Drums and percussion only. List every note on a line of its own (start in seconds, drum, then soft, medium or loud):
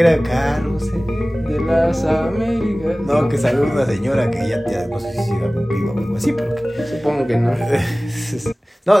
0.06 kendang low soft
0.19 kendang slap soft
0.32 kendang low soft
0.45 kendang slap soft
0.57 kendang high soft
0.57 kendang low soft
0.70 kendang slap soft
1.22 kendang slap soft
1.60 kendang low soft
1.73 kendang slap soft
1.86 kendang high soft
2.11 kendang high soft
2.11 kendang low soft
2.23 kendang slap soft
2.36 kendang low soft
2.49 kendang slap soft
2.60 kendang high soft
2.60 kendang low soft
2.74 kendang slap soft
2.87 kendang high soft
3.26 kendang slap soft
3.64 kendang low soft
3.76 kendang slap soft
3.89 kendang high soft
4.15 kendang low soft
4.28 kendang slap soft
4.41 kendang low soft
4.54 kendang slap soft
4.67 kendang high soft
4.67 kendang low soft
4.80 kendang slap soft
5.32 kendang slap soft
5.71 kendang low soft
5.84 kendang slap soft
5.98 kendang high soft
6.25 kendang high soft
6.25 kendang low soft
6.37 kendang slap soft
6.51 kendang low soft
6.65 kendang slap soft
6.78 kendang high soft
6.78 kendang low soft
6.92 kendang slap soft
7.06 kendang high soft
7.19 kendang slap soft
7.47 kendang slap soft
8.46 kendang low soft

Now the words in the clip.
era carrusel? De las Américas. No, que salió una señora que ya, ya no sé si siga viva o algo así, pero que... Supongo que no. No,